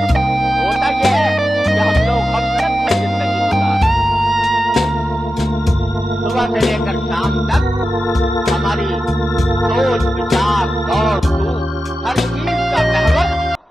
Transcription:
0.08 0.99 C2 medium
0.08 3.77 A#3 medium
0.08 3.76 C4 medium
0.08 3.77 D#4 medium
0.08 kick medium
0.08 closed hi-hat medium
0.16 0.75 G5 medium
0.71 closed hi-hat medium
0.76 1.06 G5 medium
1.02 1.61 G2 medium
1.02 snare medium
1.02 closed hi-hat medium
1.06 1.37 D#5 medium
1.39 1.68 D5 medium
1.64 1.97 G2 medium
1.64 closed hi-hat medium
1.68 1.98 D#5 medium
1.94 2.85 C2 medium
1.94 2.60 F5 medium
1.94 kick loud
1.94 closed hi-hat medium
2.58 2.88 G5 medium
2.58 closed hi-hat soft
2.88 3.47 G2 medium
2.88 3.52 F5 medium
2.88 snare loud
2.88 closed hi-hat medium
3.51 3.80 G2 medium
3.51 3.83 G5 medium
3.51 closed hi-hat medium
3.81 4.70 G1 medium
3.81 7.49 A3 medium
3.81 7.49 A#3 medium
3.81 7.48 F4 medium
3.81 5.63 A#5 medium
3.81 kick medium
3.81 closed hi-hat medium
4.43 closed hi-hat medium
4.74 5.33 D2 medium
4.74 snare medium
4.74 closed hi-hat medium
5.36 5.69 D2 medium
5.36 snare soft
5.36 closed hi-hat medium
5.66 6.56 G1 medium
5.66 kick loud
5.66 closed hi-hat medium
6.29 closed hi-hat medium
6.60 7.18 D2 medium
6.60 snare loud
6.60 closed hi-hat medium
7.23 7.51 D2 medium
7.23 closed hi-hat medium
7.53 8.42 G1 medium
7.53 7.83 B3 medium
7.53 7.83 F#4 medium
7.53 7.83 A#4 medium
7.53 kick medium
7.53 closed hi-hat medium
7.82 11.19 A#3 medium
7.82 11.19 F4 medium
7.82 11.19 A4 medium
8.15 kick medium
8.15 closed hi-hat medium
8.45 9.04 D2 medium
8.45 snare medium
8.45 closed hi-hat medium
9.07 9.40 D2 medium
9.07 closed hi-hat soft
9.38 10.27 G1 medium
9.38 kick medium
9.38 closed hi-hat medium
10.00 kick medium
10.00 closed hi-hat medium
10.30 10.89 D2 medium
10.30 snare loud
10.30 closed hi-hat medium
10.92 11.21 D2 medium
10.92 closed hi-hat medium
11.22 12.11 D#2 medium
11.22 13.55 C#4 medium
11.22 13.55 F4 medium
11.22 13.55 G4 medium
11.22 kick loud
11.22 closed hi-hat medium
11.85 closed hi-hat medium
12.16 12.73 A#1 medium
12.16 snare medium
12.16 closed hi-hat medium
12.47 12.77 F5 medium
12.76 13.08 A#1 medium
12.76 13.09 D#5 medium
12.76 closed hi-hat medium
13.07 13.55 D#2 medium
13.07 kick loud
13.07 closed hi-hat medium
13.12 13.55 F5 medium

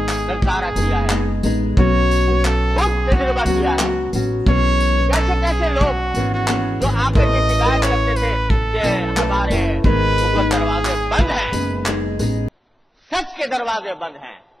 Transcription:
0.00 0.72 G#1 loud
0.00 0.74 G#3 soft
0.00 0.76 B3 soft
0.00 0.76 D#4 soft
0.00 0.43 G#4 medium
0.00 0.76 G#4 medium
0.09 clap medium
0.09 tambourine medium
0.42 1.40 G#4 medium
0.42 kick loud
0.75 1.39 F#1 medium
0.75 1.08 G#3 medium
0.75 1.09 B3 medium
0.75 1.10 D#4 medium
0.75 1.11 G#4 medium
0.75 tambourine medium
1.09 1.42 G#3 medium
1.09 1.43 B3 medium
1.09 1.44 D#4 medium
1.09 1.44 G#4 medium
1.09 clap loud
1.43 1.74 A1 medium
1.43 1.77 G#3 medium
1.43 1.77 B3 medium
1.43 1.78 D#4 medium
1.43 1.78 G#4 medium
1.43 tambourine medium
1.77 3.41 B1 loud
1.77 2.28 B2 medium
1.77 2.28 F#3 medium
1.77 2.28 B3 medium
1.77 2.28 C#4 medium
1.77 2.27 F#4 medium
1.77 2.47 C#5 loud
1.77 kick loud
2.11 tambourine medium
2.28 3.46 B3 soft
2.28 3.47 C#4 medium
2.28 3.45 F#4 medium
2.45 2.80 A4 loud
2.45 clap loud
2.78 3.14 G#4 medium
2.78 tambourine medium
3.12 3.62 F#4 medium
3.12 kick loud
3.45 4.08 C#2 medium
3.45 3.78 F#3 medium
3.45 3.78 B3 medium
3.45 3.79 C#4 medium
3.45 3.80 F#4 medium
3.45 tambourine medium
3.63 4.10 F#4 medium
3.79 4.12 F#3 medium
3.79 4.13 B3 medium
3.79 4.13 C#4 medium
3.79 4.14 F#4 medium
3.79 clap loud
4.13 4.44 A1 medium
4.13 4.46 F#3 medium
4.13 4.47 B3 medium
4.13 4.47 C#4 medium
4.13 4.48 F#4 medium
4.13 tambourine medium
4.46 6.11 B1 loud
4.46 4.97 B2 medium
4.46 4.97 E3 medium
4.46 4.98 B3 medium
4.46 4.98 C#4 medium
4.46 4.98 G#4 medium
4.46 5.11 C#5 loud
4.46 kick loud
4.80 tambourine medium
4.99 6.16 B3 soft
4.99 6.16 C#4 soft
5.14 5.46 A4 medium
5.14 clap loud
5.47 5.85 G#4 medium
5.47 tambourine medium
5.81 6.33 F#4 medium
5.81 kick loud
6.14 6.78 G#1 medium
6.14 6.47 E3 medium
6.14 6.47 B3 medium
6.14 6.48 C#4 medium
6.14 6.49 G#4 medium
6.14 tambourine medium
6.34 6.80 F#4 medium
6.48 6.81 E3 medium
6.48 6.81 B3 medium
6.48 6.82 C#4 medium
6.48 6.83 G#4 medium
6.48 clap loud
6.82 7.13 G#1 medium
6.82 7.15 E3 medium
6.82 7.15 B3 medium
6.82 7.14 C#4 medium
6.82 7.16 G#4 medium
6.82 tambourine medium
7.15 8.80 A1 loud
7.15 7.66 A3 medium
7.15 7.66 C#4 medium
7.15 7.66 E4 medium
7.15 7.64 B4 medium
7.15 7.84 D#5 loud
7.15 kick loud
7.49 tambourine medium
7.66 8.83 C#4 soft
7.66 8.83 E4 medium
7.66 8.85 B4 medium
7.83 8.18 C#5 medium
7.83 clap loud
8.16 8.51 B4 medium
8.16 tambourine medium
8.50 9.00 A4 medium
8.50 kick loud
8.83 9.47 B1 medium
8.83 9.15 A3 medium
8.83 9.15 C#4 medium
8.83 9.16 E4 medium
8.83 9.17 B4 medium
8.83 tambourine medium
9.01 9.48 A4 medium
9.16 9.49 A3 medium
9.16 9.50 C#4 medium
9.16 9.51 E4 medium
9.16 9.52 B4 medium
9.16 clap loud
9.50 9.81 F#1 medium
9.50 9.84 A3 medium
9.50 9.85 C#4 medium
9.50 9.85 E4 medium
9.50 9.85 B4 medium
9.50 tambourine medium
9.84 11.49 G#1 loud
9.84 10.35 G#2 medium
9.84 10.35 D#3 medium
9.84 10.35 G#3 medium
9.84 10.34 B3 medium
9.84 10.33 D#4 medium
9.84 10.32 G#4 medium
9.84 10.54 B4 loud
9.84 kick loud
10.18 tambourine medium
10.34 11.50 G#3 soft
10.34 11.52 B3 soft
10.34 11.52 D#4 medium
10.34 11.52 G#4 medium
10.52 11.22 G#4 medium
10.52 clap loud
10.85 clap loud
10.85 tambourine medium
11.19 11.87 B4 medium
11.19 kick loud
11.52 12.16 F#1 medium
11.52 11.85 G#3 medium
11.52 11.86 B3 medium
11.52 11.86 D#4 medium
11.52 11.87 G#4 medium
11.52 tambourine medium
11.86 12.18 G#3 medium
11.86 12.19 B3 medium
11.86 12.20 D#4 medium
11.86 12.20 G#4 medium
11.86 clap loud
12.19 12.48 A1 medium
12.19 12.48 G#3 medium
12.19 12.48 B3 medium
12.19 12.48 D#4 medium
12.19 12.48 G#4 medium
12.19 tambourine medium

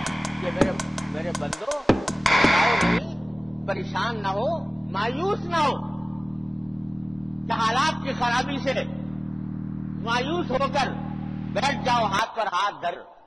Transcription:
0.06 1.49 D#1 loud
0.06 closed hi-hat medium
0.25 closed hi-hat soft
0.61 kick medium
0.61 closed hi-hat soft
0.80 closed hi-hat medium
0.98 closed hi-hat soft
1.35 closed hi-hat soft
1.53 closed hi-hat medium
1.71 closed hi-hat soft
1.89 kick loud
2.08 2.77 D#1 medium
2.08 closed hi-hat soft
2.26 finger snap medium
2.26 closed hi-hat medium
2.44 kick medium
2.44 closed hi-hat soft
2.81 2.97 A#1 medium
2.81 closed hi-hat soft
2.99 12.19 D#1 medium

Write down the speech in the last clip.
کہ میرے میرے بندو، گھبراؤ نہیں، پریشان نہ ہو، مایوس نہ ہو۔ کہ حالات کی خرابی سے مایوس ہو کر بیٹھ جاؤ، ہاتھ پر ہاتھ دھر